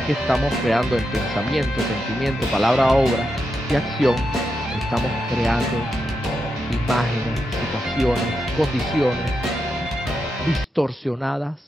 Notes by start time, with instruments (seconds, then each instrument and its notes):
Already playing: distorted electric guitar C3 G3 C4, lead electric guitar D#5
0.03 distorted electric guitar G4 C5
0.12 distorted electric guitar G4 C5, lead electric guitar D5
0.18 picked electric bass D#1, distorted electric guitar C3 G3 C4 G4 C5
0.25 distorted electric guitar G4 C5
0.33 distorted electric guitar G4 C5, kick
0.41 distorted electric guitar G4 C5
0.48 picked electric bass D#1, distorted electric guitar C3 G3 G4 C5, lead electric guitar C5, snare, china
0.58 distorted electric guitar G4 C5
0.64 distorted electric guitar G4 C5
0.72 distorted electric guitar G4 C5
0.81 picked electric bass D#1, distorted electric guitar C3 G3 G4 C5, kick
0.88 distorted electric guitar G4 C5
0.96 distorted electric guitar G4 C5, kick
1.03 distorted electric guitar G4 C5
1.11 picked electric bass A#1, distorted electric guitar G4 C5, kick, china
1.15 distorted electric guitar C3 G3
1.19 distorted electric guitar G4 C5
1.27 distorted electric guitar G4 C5
1.34 distorted electric guitar G4 C5
1.42 picked electric bass D#1, distorted electric guitar G4 C5
1.47 distorted electric guitar C3 G3 G4 C5
1.57 distorted electric guitar G4 C5
1.63 distorted electric guitar G4 C5, kick
1.73 distorted electric guitar G4 C5
1.78 picked electric bass A#1, distorted electric guitar C3 G3 C4 G4 C5, snare, china
1.88 distorted electric guitar G4 C5
1.96 distorted electric guitar G4 C5
2.04 distorted electric guitar G4 C5
2.09 picked electric bass A#1, distorted electric guitar C3 G3 G4 C5
2.19 distorted electric guitar G4 C5
2.26 distorted electric guitar G4 C5, kick
2.34 distorted electric guitar G4 C5
2.42 picked electric bass D1, distorted electric guitar D2 A2 D3 A3 F4, kick, china, crash
2.49 distorted electric guitar A3 F4
2.57 distorted electric guitar A3 F4
2.65 distorted electric guitar A3 F4
2.73 picked electric bass D1, distorted electric guitar D2 A2 A3 F4, lead electric guitar F5
2.80 distorted electric guitar A3 F4
2.88 distorted electric guitar A3 F4, kick
2.95 distorted electric guitar A3 F4
3.03 picked electric bass D1, distorted electric guitar D2 A2 A3 F4, snare, china
3.11 distorted electric guitar A3 F4
3.18 distorted electric guitar A3 F4
3.26 distorted electric guitar A3 F4
3.34 distorted electric guitar D2 A3 F4, kick
3.38 distorted electric guitar A2 D3 A3 F4
3.49 distorted electric guitar A3 F4
3.54 distorted electric guitar A3, kick
3.58 distorted electric guitar F4
3.65 distorted electric guitar A3 F4
3.69 picked electric bass D1, distorted electric guitar D2 A2 A3 F4, lead electric guitar G5, kick, china
3.80 distorted electric guitar A3 F4
3.87 distorted electric guitar A3 F4
3.94 distorted electric guitar A3 F4
4.02 picked electric bass D1, distorted electric guitar D2 A2 A3 F4, lead electric guitar A5
4.11 distorted electric guitar A3 F4
4.17 distorted electric guitar A3 F4, kick
4.27 distorted electric guitar A3 F4
4.33 picked electric bass D1, distorted electric guitar D2 A2 D3 A3 F4, snare, china
4.41 distorted electric guitar A3 F4
4.49 distorted electric guitar A3 F4
4.57 distorted electric guitar A3 F4
4.64 distorted electric guitar D2 A2 A3 F4, lead electric guitar A5
4.73 distorted electric guitar A3 F4
4.80 distorted electric guitar A3 F4, kick
4.88 distorted electric guitar A3 F4
4.96 picked electric bass D1, distorted electric guitar D2 A2 D3 A3 F4, kick, china
5.04 distorted electric guitar A3 F4
5.12 distorted electric guitar A3 F4
5.20 distorted electric guitar A3 F4
5.26 picked electric bass D1, distorted electric guitar D2 A2 D3 A3 F4
5.36 distorted electric guitar A3 F4
5.43 distorted electric guitar A3 F4, kick
5.51 distorted electric guitar A3 F4
5.58 picked electric bass D1, distorted electric guitar D2 A2 A3 F4, snare, china
5.66 distorted electric guitar A3 F4
5.74 distorted electric guitar A3 F4
5.81 distorted electric guitar A3 F4
5.88 distorted electric guitar D2 A3 F4, lead electric guitar G5
5.92 picked electric bass D1, distorted electric guitar A2, kick
5.97 distorted electric guitar A3 F4
6.05 distorted electric guitar A3 F4
6.09 kick
6.13 distorted electric guitar A3 F4
6.21 picked electric bass A1, distorted electric guitar D2 A2 A3 F4, kick, china
6.28 distorted electric guitar A3 F4
6.34 distorted electric guitar A3 F4
6.44 distorted electric guitar A3 F4
6.51 distorted electric guitar A3 F4
6.56 picked electric bass D1, distorted electric guitar D2 A2 A3 F4
6.67 distorted electric guitar A3 F4
6.73 distorted electric guitar A3 F4, kick
6.82 distorted electric guitar A3 F4
6.88 picked electric bass A1, distorted electric guitar D2 A2 D3 A3 F4, snare, china
6.98 distorted electric guitar A3 F4
7.05 distorted electric guitar A3 F4
7.13 distorted electric guitar A3 F4
7.21 picked electric bass G1, distorted electric guitar D2 A2 A3 F4
7.29 distorted electric guitar A3 F4
7.36 distorted electric guitar A3 F4, kick
7.44 distorted electric guitar A3 F4
7.52 picked electric bass F1, distorted electric guitar F2 C3 F3 C4 F4, kick, china
7.60 distorted electric guitar C4 F4
7.69 distorted electric guitar C4 F4
7.76 distorted electric guitar C4 F4
7.84 picked electric bass F1, distorted electric guitar F2 C3 C4 F4, lead electric guitar F5
7.92 distorted electric guitar C4 F4
8.00 distorted electric guitar C4 F4, kick
8.08 distorted electric guitar C4 F4
8.15 picked electric bass F1, distorted electric guitar F2 C3 C4 F4, snare, china
8.22 distorted electric guitar C4 F4
8.30 distorted electric guitar C4 F4
8.38 distorted electric guitar C4 F4
8.45 distorted electric guitar F2 C3 F3 C4 F4, kick
8.54 distorted electric guitar C4 F4
8.62 distorted electric guitar C4 F4, kick
8.69 distorted electric guitar C4 F4
8.77 picked electric bass F1, distorted electric guitar F2 C3 C4 F4, lead electric guitar G5, kick, china
8.84 distorted electric guitar C4 F4
8.91 distorted electric guitar C4 F4
9.00 distorted electric guitar C4 F4
9.07 distorted electric guitar C4 F4
9.12 picked electric bass F1, distorted electric guitar F2 C3
9.16 distorted electric guitar C4 F4
9.23 distorted electric guitar C4 F4
9.27 distorted electric guitar C4 F4, kick
9.39 distorted electric guitar C4 F4
9.43 picked electric bass D1, distorted electric guitar F2 C3 F3 C4, lead electric guitar F5, snare, china
9.47 distorted electric guitar F4
9.55 distorted electric guitar C4 F4
9.62 distorted electric guitar C4 F4
9.70 distorted electric guitar C4 F4
9.75 distorted electric guitar F2 C3 C4 F4
9.86 distorted electric guitar C4 F4
9.91 distorted electric guitar C4 F4, kick
10.01 distorted electric guitar C4 F4
10.07 picked electric bass D#1, distorted electric guitar C3 G3 C4 G4 C5, lead electric guitar D#5, kick, china
10.15 distorted electric guitar G4 C5
10.24 distorted electric guitar G4 C5
10.31 distorted electric guitar G4 C5
10.37 picked electric bass D#1, distorted electric guitar C3 G3 C4 G4 C5
10.45 distorted electric guitar G4 C5
10.54 distorted electric guitar G4 C5, kick
10.60 distorted electric guitar G4